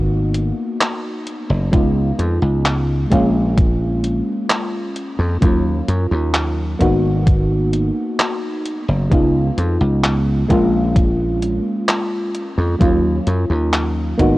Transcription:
Already playing: G#1 A#3 B3 D#4 F#4
0.35 closed hi-hat
0.81 clap, closed hi-hat
1.27 closed hi-hat
1.50 F#1
1.71 C#2 G#3 B3 D#4 F4, kick, closed hi-hat
2.19 F2, closed hi-hat
2.42 C#2
2.65 clap, closed hi-hat
3.10 A#1 G#3 A#3 C#4 F4, kick, closed hi-hat
3.58 kick, closed hi-hat
4.04 closed hi-hat
4.50 clap, closed hi-hat
4.96 closed hi-hat
5.19 F2
5.41 D#2 F#3 A#3 C#4 F4, kick, closed hi-hat
5.88 F#2, closed hi-hat
6.11 D#2
6.34 clap, closed hi-hat
6.79 G#1 A#3 B3 D#4 F#4, kick, closed hi-hat
7.27 kick, closed hi-hat
7.73 closed hi-hat
8.19 clap, closed hi-hat
8.65 closed hi-hat
8.88 F#1
9.10 C#2 G#3 B3 D#4 F4, kick, closed hi-hat
9.58 F2, closed hi-hat
9.81 C#2
10.04 clap, closed hi-hat
10.48 A#1 G#3 A#3 C#4 F4, kick, closed hi-hat
10.96 kick, closed hi-hat
11.42 closed hi-hat
11.89 clap, closed hi-hat
12.35 closed hi-hat
12.58 F2
12.79 D#2 F#3 A#3 C#4 F4, kick, closed hi-hat
13.27 F#2, closed hi-hat
13.50 D#2
13.73 clap, closed hi-hat
14.17 G#1 A#3 B3 D#4 F#4, kick, closed hi-hat

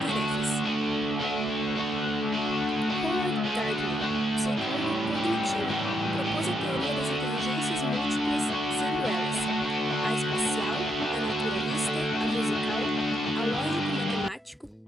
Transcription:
0.08 D3 A3 D4 F#4
0.64 D3 A3 D4 F#4
1.20 D3 A3 D4 F#4
1.76 D3 A3 D4 F#4
2.32 D3 A3 D4 F#4
2.88 D3 A3 D4 F#4
3.44 D3 A3 D4 F#4
4.00 D3 A3 D4 F#4
4.57 A2 E3 G3 C#4 G4
5.13 E3 G3 C#4 G4
5.69 A2 E3 G3 C#4 G4
6.24 E3 G3 C#4 G4
6.81 D3 A3 D4 F#4
7.37 D3 A3 D4 F#4
7.93 D3 A3 D4 F#4
8.49 D3 A3 D4 F#4
9.05 D3 A3 D4 F#4
9.34 D3 A3 D4 F#4
9.47 A3 D4 F#4
9.61 D3 A3 D4 F#4
9.90 D3 A3 D4 F#4
10.04 A3 D4 F#4
10.31 A3 D4 F#4
10.45 D3 A3 D4 F#4
10.60 A3 D4 F#4
10.73 D3 A3 D4 F#4
10.87 A3 D4 F#4
11.00 D3 A3 D4 F#4
11.28 D3 A3 D4 F#4
11.56 D3 A3 D4 F#4
11.71 A3 D4 F#4
11.84 D3 A3 D4 F#4
12.12 D3 A3 D4 F#4
12.26 A3 D4 F#4
12.54 A3 D4 F#4
12.68 D3 A3 D4 F#4
12.82 A3 D4 F#4
12.96 D3 A3 D4 F#4
13.10 A3 D4 F#4
13.24 D3 A3 D4 F#4
13.52 G2 D3 G3 A#3 D4 G4
13.80 G3 A#3 D4 G4
13.93 G3 A#3 D4 G4
14.06 G2 D3 G3 A#3 D4 G4

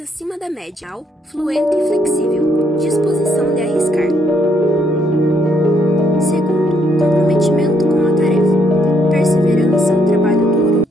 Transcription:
1.37 D#3 F#3 A#3 D#4 A#4
1.56 D5
1.72 F#4
1.90 G#4
2.06 D4
2.24 A#4
2.40 D#4
2.58 A#4
2.74 A#4
2.92 G#4
3.07 A#4
3.26 D#5
3.41 D4
3.60 A#4
3.76 F#4
3.94 F4
4.09 D#4
4.28 D5
4.44 F#4
4.62 G#4
4.78 D4
4.96 A#4
5.12 D#4
5.30 A#4
5.46 A#4
5.65 G#4
5.80 A#4
5.99 D#5
6.14 D4
6.33 A#4
6.49 F#4
6.67 F4
6.83 D#4 G#4
7.01 D5
7.17 F#4
7.35 G#4
7.51 D4
7.69 A#4
7.85 D#4
8.03 A#4
8.19 A#4
8.37 G#4
8.53 A#4
8.71 D#5
8.87 D4
9.05 A#4
9.21 F#4
9.39 F4
9.55 D#4
9.73 D5
9.89 F#4
10.08 G#4
10.23 D4
10.42 A#4
10.57 D#4
10.75 A#4

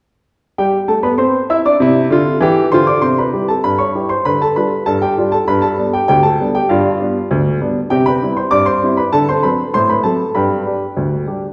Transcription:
0.58 G3 G4 G5
0.88 A3 A4 A5
1.03 B3 B4 B5
1.18 C4 C5 C6
1.50 E4 E5 E6
1.65 D4 D5 D6
1.80 C3 E4
2.10 D3 F4
2.41 E3 G4
2.72 D3 F4 C5 C6
2.87 D5 D6
3.02 C3 C5 C6
3.18 B4 B5
3.33 G3 E4 G4
3.48 A4 A5
3.64 G2 B4 B5
3.78 C#5 C#6
3.95 G3 E4 G4
4.09 C5 C6
4.25 D3 B4 B5
4.42 A4 A5
4.56 G3 D4 F4 B4 B5
4.86 G2 A4 A5
5.02 G4 G5
5.18 G3 D4 F4
5.32 A4 A5
5.48 G2 B4 B5
5.62 A4 A5
5.78 G3 B3 D4
5.93 G4 G5
6.08 D2 G4 G5
6.23 A4 A5
6.40 G3 B3 D4
6.55 G4 G5
6.69 G2 F4 D5 F5
7.00 G3 B3 D4
7.31 D2
7.61 G3 B3 D4
7.90 C3 G4 G5
8.06 B4 B5
8.22 G3 C4 E4
8.37 C5 C6
8.51 G2 D5 D6
8.66 C5 C6
8.83 G3 C4 E4
8.97 B4 B5
9.13 D3 A4 A5
9.29 C5 C6
9.43 F#3 C4 A4 B4 B5
9.74 A2 C5 C6
9.89 B4 B5
10.03 F#3 C4 A4 A5
10.35 G2 B4 G5 B5
10.66 G3 D4 G4
10.97 D2
11.27 G3 D4 G4

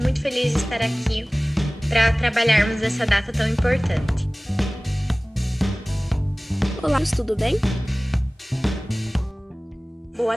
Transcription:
Already playing: D2
0.05 kick, closed hi-hat
0.31 open hi-hat
0.44 D3
0.55 kick, snare, closed hi-hat
0.81 B2, open hi-hat
1.06 kick, closed hi-hat
1.32 D2, open hi-hat
1.57 D3, kick, snare, closed hi-hat
1.82 D2, open hi-hat
1.96 C#2
2.07 D2, kick, closed hi-hat
2.33 open hi-hat
2.47 D3
2.58 kick, snare, closed hi-hat
2.83 B2, open hi-hat
3.08 kick, closed hi-hat
3.34 D2, open hi-hat
3.58 F2, kick, high tom
3.72 mid tom
3.84 F#1, mid tom
3.97 floor tom
4.08 G1, kick, closed hi-hat
4.34 open hi-hat
4.49 G2
4.59 kick, snare, closed hi-hat
4.85 G1, open hi-hat
5.10 kick, closed hi-hat
5.36 B1, open hi-hat
5.61 G2, kick, snare, closed hi-hat
5.86 G1, open hi-hat
5.99 F#1
6.12 G1, kick, closed hi-hat
6.37 open hi-hat
6.50 G2
6.62 kick, snare, closed hi-hat
6.87 G1, open hi-hat
7.13 kick, closed hi-hat
7.37 A1, open hi-hat
7.63 B1, kick, snare, closed hi-hat
7.88 C2, open hi-hat
8.14 kick, closed hi-hat
8.39 open hi-hat
8.52 C3
8.64 kick, snare, closed hi-hat
8.89 A2, open hi-hat
9.15 kick, closed hi-hat

